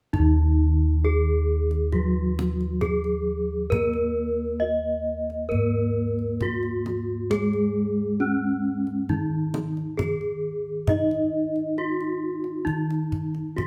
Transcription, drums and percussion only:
0.14 kendang low
1.71 kendang slap
1.92 kendang low
2.39 kendang high
2.60 kendang slap
2.81 kendang high, kendang low
3.04 kendang slap
3.72 kendang high, kendang low
3.93 kendang slap
5.30 kendang slap
5.51 kendang low
6.19 kendang slap
6.41 kendang high, kendang low
6.63 kendang slap
6.86 kendang high
7.31 kendang low
7.53 kendang slap
8.87 kendang slap
9.09 kendang low
9.54 kendang high
9.77 kendang slap
9.99 kendang high, kendang low
10.21 kendang slap
10.87 kendang high, kendang low
11.11 kendang slap
11.56 kendang slap
12.01 kendang slap
12.44 kendang slap
12.67 kendang low
12.90 kendang slap
13.12 kendang low
13.34 kendang slap
13.58 kendang high, kendang low

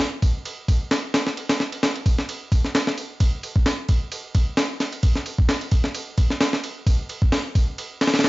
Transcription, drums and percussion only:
0.00 snare, open hi-hat
0.22 kick, ride
0.45 ride
0.68 kick, ride
0.91 snare, ride
1.14 snare, ride
1.27 snare
1.37 ride
1.49 snare, ride
1.60 snare
1.72 ride
1.83 snare, ride
1.96 ride
2.06 kick, ride
2.19 snare
2.29 ride
2.52 kick, ride
2.64 snare
2.75 snare, ride
2.87 snare
2.97 ride
3.20 kick, ride
3.43 ride
3.56 kick
3.66 snare, open hi-hat
3.89 kick, ride
4.12 ride
4.35 kick, ride
4.57 snare, ride
4.80 snare, ride
4.92 ride
5.03 kick, ride
5.16 snare
5.26 ride
5.39 kick
5.49 snare, ride
5.61 ride
5.72 kick, ride
5.84 snare
5.95 ride
6.18 kick, ride
6.30 snare
6.40 snare, ride
6.53 snare
6.64 ride
6.87 kick, ride
7.09 ride
7.22 kick
7.32 snare, open hi-hat
7.55 kick, ride
7.78 ride
8.01 snare, open hi-hat
8.07 snare, open hi-hat
8.14 snare, open hi-hat
8.19 snare, open hi-hat
8.24 snare, ride

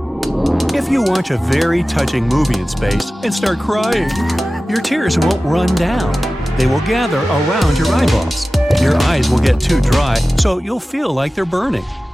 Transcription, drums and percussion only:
0.23 kick, closed hi-hat
0.46 closed hi-hat
0.60 closed hi-hat
0.69 kick, closed hi-hat
1.06 closed hi-hat
1.15 kick, closed hi-hat
1.52 closed hi-hat
1.61 kick, closed hi-hat
1.99 closed hi-hat
2.08 kick, closed hi-hat
2.31 closed hi-hat
2.45 closed hi-hat
2.54 kick, closed hi-hat
2.77 closed hi-hat
2.91 closed hi-hat
3.00 kick, closed hi-hat
3.23 closed hi-hat
3.37 closed hi-hat
3.46 kick, closed hi-hat
3.83 closed hi-hat
3.92 kick, closed hi-hat
4.16 closed hi-hat
4.30 closed hi-hat
4.38 kick, closed hi-hat
4.76 closed hi-hat
4.85 kick, closed hi-hat
5.22 closed hi-hat
5.31 kick, closed hi-hat
5.68 closed hi-hat
5.77 kick, closed hi-hat
6.00 closed hi-hat
6.14 closed hi-hat
6.23 kick, closed hi-hat
6.46 closed hi-hat
6.60 closed hi-hat
7.62 kick, closed hi-hat, crash
7.76 closed hi-hat
7.85 open hi-hat
7.99 closed hi-hat
8.08 kick, snare, closed hi-hat
8.22 closed hi-hat
8.31 open hi-hat
8.45 closed hi-hat
8.54 kick, closed hi-hat
8.77 open hi-hat
8.91 closed hi-hat
9.00 kick, snare, closed hi-hat
9.14 closed hi-hat
9.23 open hi-hat
9.37 closed hi-hat
9.46 kick, closed hi-hat
9.60 closed hi-hat
9.69 open hi-hat
9.83 closed hi-hat
9.92 kick, snare, closed hi-hat
10.07 closed hi-hat
10.16 open hi-hat
10.30 closed hi-hat
10.39 kick, closed hi-hat

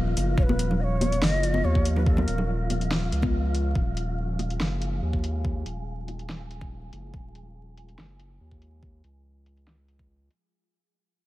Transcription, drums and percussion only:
0.17 closed hi-hat
0.38 kick
0.49 high conga
0.59 closed hi-hat
0.71 low conga
1.01 closed hi-hat, high conga
1.12 closed hi-hat
1.22 snare
1.43 closed hi-hat
1.54 high conga
1.75 kick
1.85 closed hi-hat
1.96 low conga
2.06 kick
2.17 high conga, low conga
2.28 closed hi-hat
2.38 low conga
2.70 closed hi-hat, high conga
2.81 closed hi-hat
2.91 snare
3.12 closed hi-hat
3.22 kick, high conga
3.55 closed hi-hat
3.75 kick
3.97 closed hi-hat
4.39 closed hi-hat
4.50 closed hi-hat
4.60 snare
4.82 closed hi-hat
5.13 kick
5.24 closed hi-hat
5.45 kick
5.66 closed hi-hat
6.08 closed hi-hat
6.19 closed hi-hat
6.29 snare
6.51 closed hi-hat
6.61 kick
6.93 closed hi-hat
7.14 kick
7.35 closed hi-hat
7.77 closed hi-hat
7.89 closed hi-hat
7.98 snare
8.20 closed hi-hat
8.51 kick
8.62 closed hi-hat
8.83 kick
9.04 closed hi-hat
9.46 closed hi-hat
9.57 closed hi-hat
9.67 snare
9.88 closed hi-hat
9.99 kick
10.31 closed hi-hat

